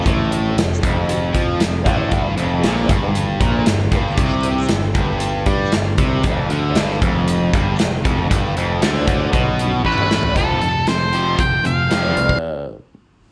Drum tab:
HH |x-x-x-x-x-x-x-x-|x-x-x-x-x-x-x-x-|x-x-x-x-x-x-x-x-|x-x-x-x-x-x-x-x-|
SD |----o-------o---|----o-------o---|----o-------o---|----o-------o---|
T2 |----------------|----------------|----------------|----------------|
FT |----------------|----------------|----------------|----------------|
BD |o-----o---o---o-|o-----o---o---o-|o-----o---o---o-|o-----o---o---o-|

HH |x-x-x-x-x-x-----|x-x-x-x-x-x-x-x-|
SD |----o---------o-|----o-------o---|
T2 |-------------o--|----------------|
FT |---------------o|----------------|
BD |o-----o-o---o---|o-------o------o|